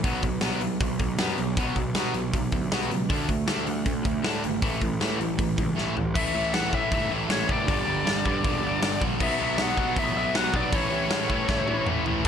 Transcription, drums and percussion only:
0.04 kick loud
0.04 open hi-hat medium
0.22 kick medium
0.22 open hi-hat medium
0.41 snare loud
0.41 open hi-hat medium
0.61 open hi-hat medium
0.80 kick loud
0.80 open hi-hat medium
0.99 kick medium
0.99 open hi-hat medium
1.19 snare loud
1.19 open hi-hat medium
1.38 open hi-hat medium
1.57 kick loud
1.57 open hi-hat medium
1.76 kick medium
1.76 open hi-hat medium
1.95 snare loud
1.95 open hi-hat medium
2.14 open hi-hat medium
2.33 kick loud
2.33 open hi-hat medium
2.52 kick medium
2.52 open hi-hat medium
2.72 snare loud
2.72 open hi-hat medium
2.91 open hi-hat medium
3.10 kick loud
3.10 open hi-hat medium
3.29 kick medium
3.29 open hi-hat medium
3.48 snare loud
3.48 open hi-hat medium
3.67 open hi-hat medium
3.85 kick loud
3.85 open hi-hat medium
4.05 kick medium
4.05 open hi-hat medium
4.24 snare loud
4.24 open hi-hat medium
4.44 open hi-hat medium
4.62 kick loud
4.62 open hi-hat medium
4.82 kick medium
4.82 open hi-hat medium
5.01 snare medium
5.01 open hi-hat medium
5.21 open hi-hat medium
5.39 kick loud
5.39 open hi-hat medium
5.58 kick medium
5.58 open hi-hat medium
5.78 snare medium
5.97 floor tom medium
6.15 kick loud
6.15 crash loud
6.54 snare loud
6.54 open hi-hat medium
6.73 kick medium
6.92 kick loud
6.92 open hi-hat medium
7.30 snare loud
7.30 open hi-hat medium
7.49 kick medium
7.68 kick loud
7.68 open hi-hat medium
8.07 snare loud
8.07 open hi-hat medium
8.26 kick medium
8.44 kick loud
8.44 open hi-hat medium
8.82 snare loud
8.82 open hi-hat medium
9.02 kick medium
9.20 kick loud
9.20 crash loud
9.58 snare loud
9.58 open hi-hat medium
9.77 kick medium
9.96 kick loud
9.96 open hi-hat medium
10.35 snare loud
10.35 open hi-hat medium
10.54 kick medium
10.72 kick loud
10.72 open hi-hat medium
11.11 snare loud
11.11 open hi-hat medium
11.30 kick medium
11.48 kick loud
11.48 snare medium
11.68 high tom medium
11.86 mid tom medium
12.06 floor tom medium

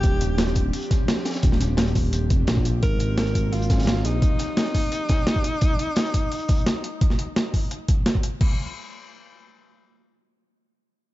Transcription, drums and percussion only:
0.03 kick loud
0.03 closed hi-hat medium
0.21 closed hi-hat loud
0.21 closed hi-hat medium
0.38 snare loud
0.38 closed hi-hat medium
0.48 closed hi-hat soft
0.55 kick medium
0.55 closed hi-hat medium
0.55 closed hi-hat loud
0.73 closed hi-hat medium
0.73 open hi-hat medium
0.83 closed hi-hat soft
0.90 kick loud
0.90 snare soft
0.90 closed hi-hat medium
1.08 snare loud
1.08 closed hi-hat medium
1.18 snare soft
1.25 snare loud
1.25 closed hi-hat medium
1.30 snare medium
1.30 closed hi-hat medium
1.34 snare loud
1.34 closed hi-hat medium
1.43 kick loud
1.43 closed hi-hat loud
1.43 closed hi-hat medium
1.52 snare soft
1.60 snare soft
1.60 closed hi-hat loud
1.60 closed hi-hat medium
1.77 snare loud
1.77 closed hi-hat medium
1.87 closed hi-hat soft
1.95 kick medium
1.95 closed hi-hat medium
1.95 open hi-hat medium
2.13 closed hi-hat medium
2.30 kick loud
2.30 closed hi-hat medium
2.47 snare loud
2.47 closed hi-hat medium
2.57 kick medium
2.65 closed hi-hat medium
2.83 kick loud
2.83 closed hi-hat medium
3.00 closed hi-hat medium
3.17 snare loud
3.17 closed hi-hat medium
3.27 closed hi-hat soft
3.35 kick medium
3.35 closed hi-hat medium
3.53 closed hi-hat medium
3.53 open hi-hat medium
3.62 closed hi-hat soft
3.70 kick loud
3.70 snare loud
3.70 closed hi-hat medium
3.78 snare medium
3.78 closed hi-hat medium
3.83 snare medium
3.83 closed hi-hat medium
3.87 snare loud
3.87 closed hi-hat medium
3.96 snare soft
4.04 snare soft
4.04 closed hi-hat medium
4.22 kick loud
4.22 closed hi-hat medium
4.39 snare soft
4.39 closed hi-hat medium
4.57 snare loud
4.57 closed hi-hat medium
4.66 closed hi-hat soft
4.75 kick medium
4.75 closed hi-hat medium
4.75 open hi-hat medium
4.92 closed hi-hat medium
5.09 kick loud
5.09 snare loud
5.09 closed hi-hat medium
5.27 snare loud
5.27 closed hi-hat medium
5.36 kick medium
5.44 closed hi-hat medium
5.61 kick loud
5.61 closed hi-hat medium
5.79 closed hi-hat medium
5.96 snare loud
5.96 closed hi-hat medium
6.06 closed hi-hat soft
6.14 kick medium
6.14 closed hi-hat medium
6.31 closed hi-hat medium
6.31 open hi-hat medium
6.40 closed hi-hat soft
6.48 kick loud
6.48 closed hi-hat medium
6.48 open hi-hat medium
6.58 closed hi-hat soft
6.66 snare soft
6.66 snare loud
6.66 closed hi-hat medium
6.84 closed hi-hat medium
7.01 kick loud
7.01 closed hi-hat medium
7.10 snare soft
7.19 closed hi-hat loud
7.36 snare loud
7.36 closed hi-hat medium
7.54 kick medium
7.54 open hi-hat medium
7.71 closed hi-hat medium
7.88 kick loud
7.88 closed hi-hat medium
8.06 snare loud
8.06 closed hi-hat medium
8.15 kick medium
8.23 closed hi-hat loud
8.41 kick loud
8.41 crash medium

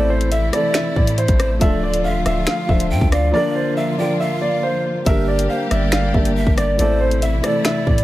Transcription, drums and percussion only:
0.21 closed hi-hat soft
0.32 closed hi-hat medium
0.53 cross-stick medium
0.53 closed hi-hat medium
0.74 finger snap loud
0.74 snare loud
0.74 closed hi-hat medium
0.96 kick medium
1.07 closed hi-hat medium
1.18 closed hi-hat medium
1.28 kick loud
1.28 closed hi-hat medium
1.40 cross-stick loud
1.40 closed hi-hat medium
1.61 kick loud
1.61 closed hi-hat medium
1.94 closed hi-hat medium
2.26 cross-stick medium
2.26 closed hi-hat medium
2.47 finger snap loud
2.47 snare loud
2.47 closed hi-hat medium
2.69 kick medium
2.80 closed hi-hat medium
3.01 kick loud
3.12 cross-stick loud
3.12 closed hi-hat medium
5.06 kick loud
5.06 closed hi-hat medium
5.39 closed hi-hat medium
5.71 cross-stick medium
5.71 closed hi-hat medium
5.92 finger snap loud
5.92 snare loud
5.92 closed hi-hat medium
6.14 kick medium
6.25 closed hi-hat medium
6.47 kick loud
6.58 cross-stick loud
6.58 closed hi-hat medium
6.79 closed hi-hat medium
7.11 closed hi-hat soft
7.22 closed hi-hat medium
7.44 cross-stick medium
7.44 closed hi-hat medium
7.65 finger snap loud
7.65 snare loud
7.65 closed hi-hat medium
7.87 kick medium
7.98 closed hi-hat medium

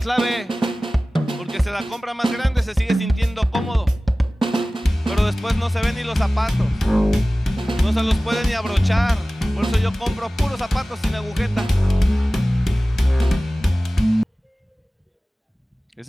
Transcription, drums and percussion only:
0.18 snare loud
0.30 snare soft
0.49 snare medium
0.62 snare loud
0.62 hi-hat pedal medium
0.82 snare medium
0.94 kick medium
1.15 mid tom loud
1.28 snare medium
1.28 hi-hat pedal medium
1.48 snare soft
1.59 kick medium
1.79 snare soft
1.91 hi-hat pedal medium
2.24 snare loud
2.45 kick medium
2.57 kick medium
2.57 hi-hat pedal medium
2.77 kick medium
2.90 high tom loud
3.10 kick medium
3.22 kick medium
3.22 hi-hat pedal medium
3.42 kick medium
3.55 floor tom loud
3.75 kick medium
3.87 kick medium
3.87 hi-hat pedal medium
4.08 kick medium
4.20 kick medium
4.41 snare loud
4.53 snare loud
4.53 hi-hat pedal medium
4.74 snare soft
4.85 kick soft
4.85 ride medium
5.06 snare medium
5.17 kick soft
5.17 hi-hat pedal medium
5.17 ride medium
5.38 ride medium
5.50 kick soft
5.50 ride medium
5.83 kick soft
5.83 hi-hat pedal medium
5.83 ride medium
6.16 kick soft
6.16 ride medium
6.48 kick soft
6.48 hi-hat pedal medium
6.48 ride medium
6.81 kick soft
6.81 ride medium
7.13 kick soft
7.13 hi-hat pedal medium
7.13 ride medium
7.46 kick soft
7.46 ride medium
7.57 snare soft
7.68 snare medium
7.79 kick soft
7.79 hi-hat pedal medium
7.79 ride medium
7.99 ride medium
8.11 kick soft
8.11 ride medium
8.31 snare medium
8.44 kick soft
8.44 hi-hat pedal medium
8.44 ride medium
8.65 snare soft
8.77 kick soft
8.77 ride medium
8.97 kick medium
9.09 kick soft
9.09 hi-hat pedal medium
9.09 ride medium
9.29 ride medium
9.42 kick soft
9.42 ride medium
9.62 snare medium
9.74 kick soft
9.74 hi-hat pedal medium
9.74 ride medium
9.94 ride medium
10.06 kick soft
10.06 ride medium
10.38 kick soft
10.38 hi-hat pedal medium
10.38 ride medium
10.59 ride medium
10.71 kick soft
10.71 ride medium
11.03 kick soft
11.03 hi-hat pedal medium
11.03 ride medium
11.36 kick soft
11.36 ride medium
11.57 snare medium
11.69 kick soft
11.69 hi-hat pedal medium
11.69 ride medium
11.90 ride medium
12.01 kick soft
12.01 ride medium
12.34 kick soft
12.34 hi-hat pedal medium
12.34 ride medium
12.66 kick soft
12.66 ride medium
12.98 kick soft
12.98 hi-hat pedal medium
12.98 ride medium
13.20 snare soft
13.20 ride medium
13.31 kick soft
13.31 ride medium
13.64 kick soft
13.64 hi-hat pedal medium
13.64 ride medium
13.85 ride medium
13.97 kick soft
13.97 ride medium

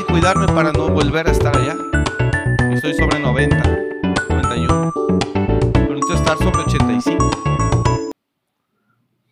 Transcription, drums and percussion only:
0.22 cajon bass loud
0.48 cajon bass loud
0.62 cajon slap soft
0.74 cajon bass loud
0.88 cajon slap soft
1.00 cajon slap medium
1.00 cajon slap loud
1.28 cajon slap soft
1.41 cajon bass loud
1.54 cajon bass loud
1.80 cajon slap soft
2.06 cajon slap medium
2.06 cajon slap loud
2.33 cajon bass medium
2.59 cajon bass loud
2.73 cajon slap soft
2.86 cajon slap soft
3.11 cajon slap loud
3.51 cajon bass loud
3.64 cajon bass loud
3.91 cajon slap soft
4.16 cajon slap loud
4.43 cajon bass loud
4.69 cajon bass loud
4.96 cajon slap soft
5.21 cajon slap loud
5.62 cajon bass medium
5.75 cajon bass loud
6.01 cajon slap soft
6.26 cajon slap medium
6.26 cajon slap loud
6.54 cajon bass medium
6.80 cajon bass loud
6.94 cajon slap soft
7.07 cajon slap soft
7.32 cajon slap medium
7.32 cajon slap loud
7.72 cajon bass loud
7.85 cajon bass loud

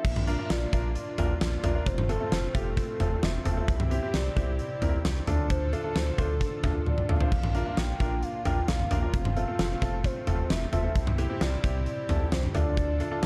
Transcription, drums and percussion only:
0.05 kick loud
0.05 crash loud
0.16 mid tom loud
0.27 closed hi-hat medium
0.50 snare loud
0.50 closed hi-hat medium
0.73 kick loud
0.73 closed hi-hat medium
0.95 closed hi-hat medium
1.18 closed hi-hat medium
1.18 mid tom loud
1.18 cowbell medium
1.41 snare loud
1.41 closed hi-hat medium
1.64 closed hi-hat medium
1.64 mid tom medium
1.64 cowbell medium
1.86 kick loud
1.86 closed hi-hat medium
1.98 mid tom loud
2.09 closed hi-hat medium
2.09 cowbell medium
2.32 snare loud
2.32 closed hi-hat medium
2.55 kick loud
2.55 closed hi-hat medium
2.77 kick loud
2.77 closed hi-hat medium
3.00 closed hi-hat medium
3.00 mid tom loud
3.23 snare loud
3.23 closed hi-hat medium
3.45 closed hi-hat medium
3.45 mid tom loud
3.68 kick loud
3.68 closed hi-hat medium
3.80 mid tom loud
3.91 closed hi-hat medium
4.14 snare loud
4.14 closed hi-hat medium
4.36 kick loud
4.36 closed hi-hat medium
4.36 cowbell medium
4.59 closed hi-hat medium
4.82 closed hi-hat medium
4.82 mid tom loud
5.05 snare loud
5.05 closed hi-hat medium
5.27 closed hi-hat medium
5.27 mid tom medium
5.50 kick loud
5.50 closed hi-hat medium
5.73 closed hi-hat medium
5.96 snare loud
5.96 closed hi-hat medium
6.18 kick loud
6.18 closed hi-hat medium
6.18 cowbell medium
6.41 kick medium
6.41 closed hi-hat medium
6.64 kick loud
6.64 closed hi-hat medium
6.64 mid tom loud
6.64 cowbell medium
6.86 high tom medium
6.98 mid tom medium
7.09 mid tom loud
7.20 floor tom loud
7.32 kick loud
7.32 crash medium
7.43 mid tom loud
7.55 closed hi-hat medium
7.77 snare loud
7.77 closed hi-hat medium
8.00 kick loud
8.00 closed hi-hat medium
8.00 cowbell medium
8.23 closed hi-hat medium
8.45 closed hi-hat medium
8.45 mid tom medium
8.45 cowbell medium
8.68 snare loud
8.68 closed hi-hat medium
8.79 mid tom medium
8.91 closed hi-hat medium
8.91 mid tom medium
8.91 cowbell medium
9.14 kick loud
9.14 closed hi-hat medium
9.25 mid tom loud
9.36 closed hi-hat medium
9.59 snare loud
9.59 closed hi-hat medium
9.82 kick loud
9.82 closed hi-hat medium
10.04 kick medium
10.04 closed hi-hat medium
10.27 closed hi-hat medium
10.27 mid tom loud
10.50 snare loud
10.50 closed hi-hat medium
10.73 closed hi-hat medium
10.73 mid tom loud
10.96 kick loud
10.96 closed hi-hat medium
11.07 mid tom loud
11.18 closed hi-hat medium
11.18 cowbell medium
11.41 snare loud
11.41 closed hi-hat medium
11.64 kick loud
11.64 closed hi-hat medium
11.86 closed hi-hat medium
12.09 closed hi-hat medium
12.09 mid tom loud
12.32 snare loud
12.32 closed hi-hat medium
12.43 mid tom medium
12.55 closed hi-hat medium
12.55 mid tom medium
12.55 cowbell medium
12.77 kick loud
12.77 closed hi-hat medium
13.00 closed hi-hat medium
13.23 snare loud
13.23 closed hi-hat medium

